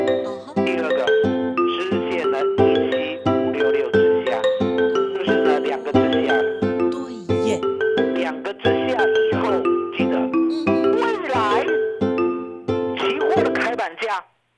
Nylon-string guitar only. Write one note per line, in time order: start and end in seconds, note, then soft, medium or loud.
0.00 0.13 C4 medium
0.00 0.13 E4 medium
0.00 0.13 G4 medium
0.56 0.80 C4 medium
0.56 0.80 E4 medium
0.56 0.81 G4 medium
1.23 1.47 C4 medium
1.23 1.48 F4 medium
1.23 1.48 A4 medium
1.91 2.15 C4 medium
1.91 2.15 F4 medium
1.91 2.15 A4 medium
2.58 2.82 C4 medium
2.58 2.82 E4 medium
2.58 2.82 G4 medium
3.25 3.49 C4 medium
3.25 3.50 E4 medium
3.25 3.50 G4 medium
3.93 4.17 C4 medium
3.93 4.17 F4 medium
3.93 4.17 A4 medium
4.60 4.84 C4 medium
4.60 4.84 F4 medium
4.60 4.84 A4 medium
5.27 5.51 C4 medium
5.27 5.51 E4 medium
5.27 5.51 G4 medium
5.94 6.18 C4 medium
5.94 6.18 E4 medium
5.94 6.19 G4 loud
6.62 6.86 C4 medium
6.62 6.86 F4 medium
6.62 6.86 A4 medium
7.29 7.53 C4 medium
7.29 7.53 F4 medium
7.29 7.53 A4 medium
7.97 8.21 C4 medium
7.97 8.21 E4 medium
7.97 8.21 G4 medium
8.65 8.88 C4 medium
8.65 8.89 E4 medium
8.65 8.89 G4 medium
9.32 9.56 C4 medium
9.32 9.56 F4 medium
9.32 9.56 A4 medium
9.99 10.23 C4 medium
9.99 10.23 F4 medium
9.99 10.23 A4 medium
10.66 10.90 C4 medium
10.66 10.91 E4 medium
10.66 10.91 G4 medium
11.34 11.58 C4 medium
11.34 11.58 E4 medium
11.34 11.58 G4 medium
12.01 12.25 C4 medium
12.01 12.25 F4 medium
12.01 12.25 A4 medium
12.68 12.92 C4 medium
12.68 12.92 F4 medium
12.68 12.93 A4 medium
13.36 13.60 C4 medium
13.36 13.60 E4 medium
13.36 13.60 G4 medium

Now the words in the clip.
哦呵，第二个。十日线呢，一七五六六之下，是不是呢？两个之下了。对耶，两个之下以后，记得，嗯哼，未来期货的开板价，